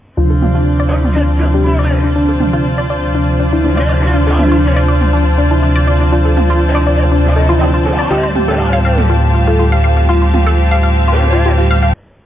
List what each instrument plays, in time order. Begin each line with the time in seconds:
0.17 analog synth bass D2, analog synth pad C3 F3 D4, string section C4, synth arpeggio sound D4, analog synth lead F4, ambient pad F4 C5 D5 A5
0.26 string section F4
0.30 synth arpeggio sound A4
0.42 analog synth lead F4, mid tom
0.50 string section D5
0.55 synth arpeggio sound F4
0.80 synth arpeggio sound D5
0.92 synth arpeggio sound D5
1.04 mid tom
1.16 synth arpeggio sound D4
1.41 synth arpeggio sound D4
1.54 synth arpeggio sound D4, analog synth lead G4
1.66 synth arpeggio sound D4
1.79 synth arpeggio sound D5
1.91 synth arpeggio sound D5
2.04 synth arpeggio sound D4, string section A5
2.16 analog synth lead D4, synth arpeggio sound D4
2.29 synth arpeggio sound A4
2.40 analog synth lead D4, mid tom
2.53 synth arpeggio sound F4
2.78 synth arpeggio sound D5
2.90 synth arpeggio sound D5
3.15 synth arpeggio sound D4
3.40 synth arpeggio sound D4
3.52 synth arpeggio sound D4, analog synth lead E4
3.64 synth arpeggio sound D4
3.77 synth arpeggio sound D5
3.89 synth arpeggio sound D5
4.02 synth arpeggio sound D4
4.14 analog synth pad C3 F3 D4, analog synth lead D4, synth arpeggio sound D4
4.27 synth arpeggio sound A4
4.39 analog synth lead D4, mid tom
4.52 synth arpeggio sound F4
4.76 synth arpeggio sound D5
4.88 synth arpeggio sound D5
5.01 mid tom
5.13 synth arpeggio sound D4
5.38 synth arpeggio sound D4
5.51 synth arpeggio sound D4, analog synth lead E4
5.63 synth arpeggio sound D4
5.76 synth arpeggio sound D5
5.88 synth arpeggio sound D5
6.00 synth arpeggio sound D4
6.12 synth arpeggio sound D4, analog synth lead F4
6.25 synth arpeggio sound A4
6.37 analog synth lead F4, mid tom
6.50 synth arpeggio sound F4
6.75 synth arpeggio sound D5
6.87 synth arpeggio sound D5
7.11 synth arpeggio sound D4
7.36 synth arpeggio sound A4
7.49 analog synth lead E4, synth arpeggio sound F4
7.61 synth arpeggio sound C4
7.74 synth arpeggio sound F4
7.86 synth arpeggio sound A4
7.99 synth arpeggio sound D5
8.11 analog synth bass D2, analog synth pad A2 G3 F4, synth arpeggio sound F4, ambient pad G4 C5 F5, analog synth lead G4
8.23 synth arpeggio sound C5
8.35 analog synth lead G4, mid tom
8.48 synth arpeggio sound A4
8.73 string section G4, synth arpeggio sound F5
8.85 synth arpeggio sound F5
8.98 mid tom
9.10 synth arpeggio sound F4
9.25 string section F5
9.35 synth arpeggio sound F4
9.47 synth arpeggio sound F4, analog synth lead A4
9.59 synth arpeggio sound F4
9.72 synth arpeggio sound F5
9.84 synth arpeggio sound F5
9.97 synth arpeggio sound F4
10.09 synth arpeggio sound F4, analog synth lead F4
10.22 synth arpeggio sound C5
10.34 analog synth lead F4, mid tom
10.46 synth arpeggio sound A4
10.71 synth arpeggio sound F5
10.83 synth arpeggio sound F5
11.08 synth arpeggio sound F4
11.33 synth arpeggio sound F4
11.46 synth arpeggio sound F4, analog synth lead G4
11.58 synth arpeggio sound F4
11.71 synth arpeggio sound F5
11.82 synth arpeggio sound F5